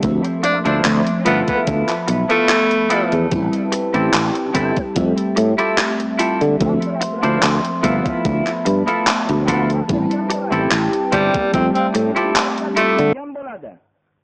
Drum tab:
HH |xxxxxxxxxxxxxxxx|xxxxxxxxxxxxxxxx|xxxxxxxxxxxxxxxx|xxxxxxxxxxxxxxxx|
CP |----x----x--x---|----x-------x---|----x----x--x---|----x-------x---|
BD |o------oo-------|o-----ooo-------|o-----ooo-----o-|o-----ooo-------|